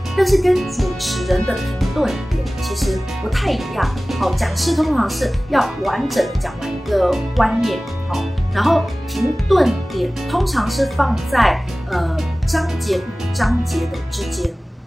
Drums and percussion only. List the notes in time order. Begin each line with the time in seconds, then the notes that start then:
0.06 closed hi-hat
0.29 kick, closed hi-hat
0.56 closed hi-hat
0.79 kick, snare, closed hi-hat
1.06 closed hi-hat
1.31 kick, closed hi-hat
1.57 closed hi-hat
1.81 kick, snare, closed hi-hat
2.08 snare, closed hi-hat
2.31 kick, closed hi-hat
2.45 snare
2.58 closed hi-hat
2.82 kick, snare, closed hi-hat
3.08 closed hi-hat
3.32 kick, snare
3.46 snare
3.59 snare
3.83 kick, snare
3.96 snare
4.09 snare
4.21 snare
4.33 kick, crash
4.60 closed hi-hat
4.83 cross-stick
5.10 closed hi-hat
5.34 kick
5.61 closed hi-hat
5.85 cross-stick
6.11 closed hi-hat
6.35 kick
6.62 closed hi-hat
6.86 cross-stick
7.13 closed hi-hat
7.37 kick
7.64 closed hi-hat
7.87 cross-stick
8.14 closed hi-hat
8.38 kick
8.51 cross-stick
8.65 closed hi-hat
8.88 cross-stick
9.15 closed hi-hat
9.39 kick
9.66 closed hi-hat
9.90 cross-stick
10.17 closed hi-hat
10.40 kick
10.67 closed hi-hat
10.91 cross-stick
11.18 closed hi-hat
11.42 kick
11.69 closed hi-hat
11.92 cross-stick
12.19 closed hi-hat
12.43 kick
12.69 closed hi-hat
12.93 cross-stick
13.20 closed hi-hat
13.44 kick
13.71 closed hi-hat
13.94 cross-stick
14.21 closed hi-hat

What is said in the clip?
但是跟主持人的停顿点其实不太一样。好，讲师通常是要完整的讲完一个观念，好，然后停顿点通常是放在呃章节与章节的之间，